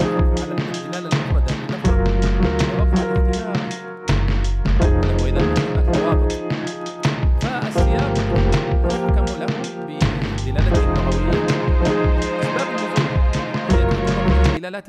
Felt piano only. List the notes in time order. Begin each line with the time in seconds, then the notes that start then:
Already playing: F3 G#4
0.00 D#4
0.05 G#4
1.84 F#3 F4
1.89 A#4
2.40 F#3 F4
2.45 A#4
2.92 F#3
2.97 F4
3.02 A#4
4.80 F3 D#4
4.85 G#4
5.36 F3 D#4
5.41 G#4
5.88 F3
5.93 D#4
5.97 G#4
7.75 F3 A#3
7.80 G4
8.31 F3 A#3
8.36 G4
8.84 F3
8.89 A#3
8.93 G4
10.71 F3 D#4
10.76 G#4
11.28 F3 D#4
11.33 G#4
11.80 F3
11.85 D#4
11.90 G#4
13.69 F#3 F4
13.73 A#4
14.25 F#3 F4
14.30 A#4